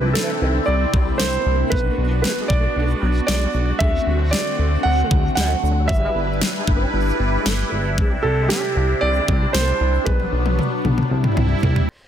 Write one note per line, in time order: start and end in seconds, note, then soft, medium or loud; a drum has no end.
0.00 0.17 C2 loud
0.00 1.70 C3 medium
0.00 1.70 C4 medium
0.00 1.68 D4 medium
0.00 1.68 E4 medium
0.00 0.15 B4 medium
0.14 0.68 A4 medium
0.14 snare loud
0.42 0.60 C2 loud
0.66 0.86 C2 loud
0.66 1.20 D5 medium
0.94 1.12 C2 loud
0.94 kick loud
1.18 1.38 C2 loud
1.18 1.73 C5 medium
1.18 snare loud
1.46 1.64 C2 loud
1.70 1.90 B1 loud
1.70 3.79 B3 medium
1.70 3.79 D4 medium
1.70 5.85 F#4 medium
1.70 2.21 B4 medium
1.70 kick loud
1.98 2.25 B1 medium
2.22 2.50 B4 medium
2.22 snare loud
2.48 2.68 B1 loud
2.48 3.25 D5 medium
2.48 kick medium
2.76 2.94 B1 loud
3.02 3.21 B1 loud
3.27 3.47 B1 loud
3.27 3.81 D5 medium
3.27 snare loud
3.54 3.73 B1 medium
3.79 3.99 D2 loud
3.79 5.87 D3 medium
3.79 5.87 A3 medium
3.79 5.87 C4 medium
3.79 4.33 E5 loud
3.79 kick loud
4.07 4.34 D2 medium
4.31 4.86 D5 medium
4.31 snare loud
4.59 4.77 D2 loud
4.83 5.03 D2 loud
4.83 5.34 F#5 loud
5.11 5.29 D2 loud
5.11 kick medium
5.35 5.55 D2 loud
5.35 5.85 F#5 loud
5.35 snare loud
5.63 5.91 D2 loud
5.88 6.08 G1 loud
5.88 7.96 G3 medium
5.88 11.89 D4 medium
5.88 10.03 E4 medium
5.88 7.96 B4 medium
5.88 6.89 E5 medium
5.88 kick loud
6.15 6.43 G1 loud
6.41 snare loud
6.67 6.86 G1 loud
6.67 kick medium
6.94 7.12 G1 loud
7.20 7.38 G1 loud
7.46 7.64 G1 loud
7.46 snare loud
7.72 8.00 G1 loud
7.98 8.16 C2 loud
7.98 10.05 C3 medium
7.98 10.05 C4 medium
7.98 kick loud
8.23 8.51 C2 loud
8.23 8.50 A4 medium
8.49 9.03 G4 medium
8.49 snare loud
8.76 8.94 C2 loud
9.01 9.20 C2 loud
9.01 9.50 D5 loud
9.28 9.47 C2 loud
9.28 kick loud
9.53 9.73 C2 loud
9.53 10.08 C5 loud
9.53 snare loud
9.81 9.99 C2 loud
10.05 10.25 B1 loud
10.05 11.10 F#3 medium
10.05 11.10 B3 medium
10.05 10.54 B4 medium
10.05 kick loud
10.05 high tom medium
10.20 high tom soft
10.32 10.60 B1 medium
10.46 high tom medium
10.59 mid tom medium
10.85 11.03 B1 loud
10.85 mid tom medium
10.98 mid tom medium
11.11 11.29 C2 loud
11.11 11.89 C3 medium
11.11 11.89 G3 medium
11.11 11.89 E4 medium
11.24 mid tom medium
11.37 11.55 C2 loud
11.37 mid tom medium
11.63 11.81 C2 loud
11.63 floor tom medium
11.76 floor tom medium